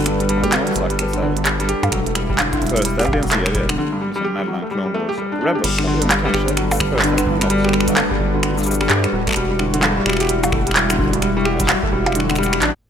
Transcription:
Already playing: analog synth bass G1, analog synth pad G3 D4 F#4 A4 B4
0.01 closed hi-hat
0.02 closed hi-hat
0.04 finger snap, closed hi-hat
0.06 felt piano G2, closed hi-hat
0.20 felt piano G3, closed hi-hat
0.29 felt piano G3, closed hi-hat
0.44 felt piano G4, kick, closed hi-hat
0.52 felt piano G3, clap, closed hi-hat, percussion blips
0.67 felt piano F#3, closed hi-hat
0.76 analog synth bass G1, felt piano A3, closed hi-hat
0.90 felt piano G3, closed hi-hat
0.99 felt piano G3, finger snap, closed hi-hat
1.13 felt piano D3, closed hi-hat
1.22 felt piano D3
1.37 felt piano G2, closed hi-hat
1.45 felt piano G3, clap, closed hi-hat
1.60 felt piano G3, closed hi-hat
1.69 felt piano G4, closed hi-hat
1.83 analog synth bass G2, felt piano G3, closed hi-hat, percussion blips
1.92 analog synth bass E1, felt piano F#3, analog synth pad E4, finger snap, kick, closed hi-hat
2.06 felt piano A3, closed hi-hat
2.15 felt piano G3, finger snap, closed hi-hat
2.30 felt piano G3, kick
2.38 felt piano D3, clap, closed hi-hat, percussion blips
2.53 felt piano D3, kick, closed hi-hat
2.62 analog synth bass E1, felt piano G2, closed hi-hat
2.67 closed hi-hat
2.69 closed hi-hat
2.76 felt piano G3, closed hi-hat
2.82 closed hi-hat
2.85 felt piano G3, closed hi-hat
2.99 felt piano G4, finger snap, closed hi-hat, percussion blips
3.01 closed hi-hat
3.03 closed hi-hat, percussion blips
3.08 felt piano G3, kick
3.13 percussion blips
3.23 felt piano F#3, closed hi-hat
3.31 felt piano A3, clap, closed hi-hat
3.46 felt piano G3, finger snap, closed hi-hat
3.55 felt piano G3, kick, closed hi-hat
3.69 felt piano D3, finger snap, closed hi-hat
3.78 felt piano D3
3.92 felt piano G2
4.01 felt piano G3
4.16 felt piano G3
4.25 felt piano G4
4.39 felt piano G3
4.48 felt piano F#3
4.62 felt piano A3
4.71 felt piano G3
4.86 felt piano G3
4.94 felt piano A3
5.09 felt piano G4
5.18 felt piano G3
5.32 felt piano D4
5.41 felt piano D4
5.55 felt piano G4
5.64 analog synth bass G1, felt piano G3, analog synth pad G3 D4 F#4 A4 B4, closed hi-hat, crash
5.78 felt piano D3, finger snap
5.87 felt piano D3
6.02 felt piano G2, closed hi-hat
6.11 felt piano G3, clap, closed hi-hat, percussion blips
6.25 felt piano G3
6.34 analog synth bass G1, felt piano G4, finger snap
6.48 felt piano G3, closed hi-hat
6.57 felt piano F#3, finger snap, closed hi-hat
6.71 felt piano A3, percussion blips, shaker
6.73 shaker
6.75 shaker
6.77 shaker
6.79 felt piano G3, finger snap, kick, shaker
6.95 felt piano G3
6.99 clap
7.04 felt piano D3, closed hi-hat
7.18 felt piano D3, finger snap, closed hi-hat, shaker
7.27 felt piano G2, kick
7.41 felt piano G3, finger snap, closed hi-hat
7.50 felt piano G3, closed hi-hat
7.65 felt piano G4, finger snap
7.69 finger snap
7.73 felt piano G3, finger snap
7.80 finger snap
7.88 felt piano F#3, kick, closed hi-hat, shaker
7.97 felt piano A3, finger snap, clap, closed hi-hat, percussion blips
8.11 felt piano G3, kick
8.20 analog synth bass G1, felt piano G3
8.34 felt piano D3
8.43 felt piano D3, finger snap, closed hi-hat
8.57 felt piano G2, shaker
8.63 shaker
8.66 felt piano G3, shaker
8.71 shaker
8.74 shaker
8.81 felt piano G3, finger snap
8.90 analog synth bass G2, felt piano G4, clap, closed hi-hat
9.04 felt piano G3, finger snap, closed hi-hat
9.13 analog synth bass D1, felt piano F#3
9.27 felt piano A3, finger snap, kick, closed hi-hat
9.29 finger snap
9.31 finger snap
9.33 finger snap
9.34 analog synth bass E1, felt piano G3, analog synth pad G3 E4, finger snap, closed hi-hat
9.51 felt piano G3
9.59 felt piano D3, finger snap
9.74 felt piano D3, closed hi-hat
9.83 felt piano G2, finger snap, clap, closed hi-hat, percussion blips
9.97 felt piano G3
10.06 analog synth bass E1, felt piano G3, finger snap
10.10 finger snap
10.13 finger snap
10.17 finger snap
10.20 felt piano G4, finger snap, closed hi-hat
10.23 finger snap
10.25 finger snap
10.27 felt piano G3, finger snap, closed hi-hat
10.44 felt piano F#3, percussion blips, shaker
10.52 felt piano A3, finger snap, kick
10.67 felt piano G3, closed hi-hat
10.71 finger snap
10.76 felt piano G3, clap, closed hi-hat
10.90 felt piano D3, finger snap, closed hi-hat, shaker
10.99 felt piano D3, kick
11.13 felt piano G2, closed hi-hat
11.22 felt piano G3, finger snap, closed hi-hat
11.37 felt piano G3
11.45 felt piano G4, finger snap
11.60 felt piano G3, kick, closed hi-hat, shaker
11.69 felt piano F#3, finger snap, clap, closed hi-hat, percussion blips
11.83 felt piano A3, kick
11.92 analog synth bass E1, felt piano G3
12.06 felt piano G3, closed hi-hat, percussion blips
12.12 felt piano D3, finger snap, closed hi-hat
12.20 finger snap
12.30 felt piano D3, finger snap, shaker
12.36 felt piano G3, finger snap, shaker
12.38 finger snap
12.43 finger snap, shaker
12.46 finger snap
12.53 felt piano G3, finger snap, closed hi-hat
12.62 analog synth bass A1, felt piano D4, clap, closed hi-hat

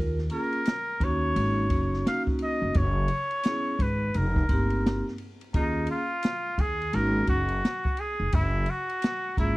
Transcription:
Already playing: upright bass D#2, vibraphone F4 A#4
0.19 snare
0.30 vibraphone A#3 C#4 F4 G#4, muted trumpet A#4, ride
0.53 ride
0.65 snare, hi-hat pedal, ride
1.00 upright bass D#2, vibraphone A#3 C#4 D#4 F#4, muted trumpet C#5, kick, ride
1.36 upright bass G#1, ride
1.70 upright bass F#1, kick, ride
1.94 snare
2.05 vibraphone A#3 C#4 D#4 F#4, muted trumpet F5, snare, hi-hat pedal, ride
2.27 kick
2.39 ride
2.43 muted trumpet D#5
2.62 upright bass F1
2.74 upright bass F#1, muted trumpet C#5, kick, ride
3.08 ride
3.31 ride
3.43 vibraphone B3 C#4 E4 G#4, snare, hi-hat pedal, ride
3.79 upright bass G#1, muted trumpet B4, kick, ride
4.14 upright bass F1, muted trumpet A#4, ride
4.36 kick
4.49 upright bass G1, vibraphone A3 C4 D#4 G4, kick, ride
4.55 vibraphone A#3
4.70 ride
4.86 snare, hi-hat pedal, ride
5.08 snare
5.18 ride
5.41 ride
5.53 upright bass D#2, vibraphone A#3 C#4 F4 G#4, muted trumpet D#4, kick, ride
5.87 muted trumpet F4, ride
6.23 snare, hi-hat pedal, ride
6.58 upright bass D#2, muted trumpet G#4, kick, ride
6.82 ride
6.93 upright bass G#1, vibraphone A#3 C#4 D#4 F#4, muted trumpet A#4, ride
7.27 upright bass F#1, muted trumpet F#4, kick, ride
7.49 ride
7.65 snare, hi-hat pedal, ride
7.85 kick
7.97 muted trumpet G#4, ride
8.20 upright bass F1
8.32 upright bass F#1, muted trumpet E4, kick, ride
8.66 muted trumpet F#4, ride
8.89 ride
9.02 snare, hi-hat pedal, ride
9.37 upright bass G#1, vibraphone A#3 C#4 F4 G#4, muted trumpet E4, kick, ride

